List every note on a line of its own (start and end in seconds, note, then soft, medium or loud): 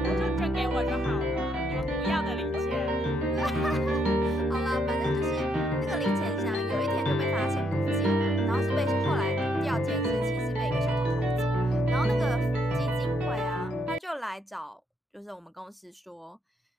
0.00 1.94 C2 medium
0.00 1.84 E4 medium
0.04 0.26 F#3 medium
0.04 0.26 G4 medium
0.04 0.26 B4 medium
0.21 0.43 D4 medium
0.38 0.59 G3 medium
0.38 0.60 G4 medium
0.55 0.71 F#4 medium
0.55 0.76 B4 medium
0.71 0.93 C3 medium
0.71 0.87 B4 medium
0.71 0.93 D5 medium
0.88 1.09 B3 medium
0.88 1.10 G4 medium
1.04 1.26 D3 medium
1.04 1.26 G4 medium
1.21 1.37 E4 medium
1.21 1.43 C5 medium
1.37 1.60 C3 medium
1.37 1.54 F#4 medium
1.37 1.59 F#5 medium
1.54 1.77 E3 medium
1.54 1.76 E4 medium
1.72 1.93 D3 medium
1.72 1.93 C5 medium
1.88 2.10 D4 medium
1.88 2.10 B4 medium
2.04 5.94 D#2 medium
2.04 2.27 G3 medium
2.04 5.84 G4 medium
2.04 2.26 A#4 medium
2.21 2.43 D4 medium
2.38 2.60 A#3 medium
2.38 2.60 G4 medium
2.54 2.71 G4 medium
2.54 2.76 A#4 medium
2.71 2.93 C3 medium
2.71 2.87 C5 medium
2.71 2.93 D5 medium
2.88 3.10 C4 medium
2.88 3.10 A#4 medium
3.04 3.26 D3 medium
3.04 3.26 G4 medium
3.21 3.43 D#4 medium
3.21 3.43 C5 medium
3.38 3.60 C3 medium
3.38 3.59 G4 medium
3.38 3.60 G5 medium
3.54 3.76 D#3 medium
3.54 3.76 D#4 medium
3.72 3.93 D3 medium
3.72 3.93 C5 medium
3.88 4.10 D4 medium
3.88 4.04 A#4 medium
4.05 4.27 G3 medium
4.05 4.26 A#4 medium
4.05 4.27 A#4 medium
4.22 4.43 D4 medium
4.38 4.60 A#3 medium
4.38 4.60 G4 medium
4.55 4.71 G4 medium
4.55 4.77 A#4 medium
4.71 4.93 C3 medium
4.71 4.88 C5 medium
4.71 4.93 D5 medium
4.88 5.10 C4 medium
4.88 5.10 A#4 medium
5.04 5.26 D3 medium
5.04 5.26 G4 medium
5.21 5.43 D#4 medium
5.21 5.43 C5 medium
5.37 5.60 C3 medium
5.37 5.59 G4 medium
5.37 5.60 G5 medium
5.54 5.76 D#3 medium
5.54 5.76 D#4 medium
5.71 5.93 D3 medium
5.71 5.93 C5 medium
5.87 6.09 D4 medium
5.87 6.03 A#4 medium
6.04 9.94 G2 medium
6.04 6.27 G3 medium
6.04 9.84 E4 medium
6.04 6.26 A#4 medium
6.21 6.43 D4 medium
6.38 6.60 A#3 medium
6.38 6.60 G4 medium
6.54 6.70 G4 medium
6.54 6.76 A#4 medium
6.70 6.93 C3 medium
6.70 6.87 C5 medium
6.70 6.93 D5 medium
6.88 7.10 C4 medium
6.88 7.10 A#4 medium
7.06 7.27 D3 medium
7.06 7.27 G4 medium
7.21 7.43 E4 medium
7.21 7.43 C5 medium
7.38 7.60 C3 medium
7.38 7.59 G4 loud
7.38 7.59 G5 medium
7.56 7.77 E3 medium
7.71 7.93 D3 medium
7.71 7.93 C5 medium
7.87 8.10 D4 medium
7.87 8.03 A#4 medium
8.04 8.26 G3 medium
8.04 8.26 A#4 medium
8.21 8.43 D4 medium
8.38 8.60 A#3 medium
8.38 8.59 G4 medium
8.54 8.76 G4 medium
8.54 8.76 A#4 medium
8.70 8.93 C3 medium
8.70 8.87 C5 medium
8.70 8.93 D5 medium
8.87 9.10 C4 medium
8.87 9.09 A#4 medium
9.04 9.26 D3 medium
9.04 9.26 G4 medium
9.21 9.43 E4 medium
9.21 9.43 C5 medium
9.37 9.60 C3 medium
9.37 9.59 G4 medium
9.37 9.60 G5 medium
9.55 9.76 E3 medium
9.71 9.93 D3 medium
9.71 9.93 C5 medium
9.88 10.10 D4 medium
9.88 10.10 A#4 medium
10.04 13.94 B1 medium
10.04 10.26 A3 medium
10.04 13.84 D4 medium
10.04 10.26 B4 medium
10.04 10.21 B4 medium
10.22 10.43 E4 medium
10.37 10.59 B3 medium
10.37 10.60 A4 medium
10.55 10.71 A4 medium
10.55 10.76 B4 medium
10.71 10.93 D3 medium
10.71 10.88 D5 medium
10.71 10.93 E5 medium
10.87 11.09 D4 medium
10.87 11.10 B4 medium
11.05 11.26 E3 medium
11.05 11.26 A4 medium
11.22 11.38 F#4 medium
11.22 11.43 D5 medium
11.38 11.60 A4 medium
11.38 11.60 A5 medium
11.54 11.76 F#3 medium
11.71 11.93 E3 medium
11.71 11.93 D5 medium
11.88 12.04 E4 medium
11.88 12.03 B4 medium
12.04 12.26 A3 medium
12.04 12.26 B4 medium
12.04 12.21 B4 medium
12.21 12.43 E4 medium
12.38 12.60 B3 medium
12.38 12.60 A4 medium
12.54 12.76 A4 medium
12.54 12.76 B4 medium
12.71 12.93 D3 medium
12.71 12.88 D5 medium
12.71 12.93 E5 medium
12.88 13.09 D4 medium
12.88 13.10 B4 medium
13.04 13.26 E3 medium
13.04 13.26 A4 medium
13.21 13.37 F#4 medium
13.21 13.43 D5 medium
13.37 13.59 A4 medium
13.37 13.59 A5 medium
13.55 13.76 F#3 medium
13.71 13.93 E3 medium
13.71 13.93 D5 medium
13.88 13.98 E4 medium
13.88 13.98 B4 medium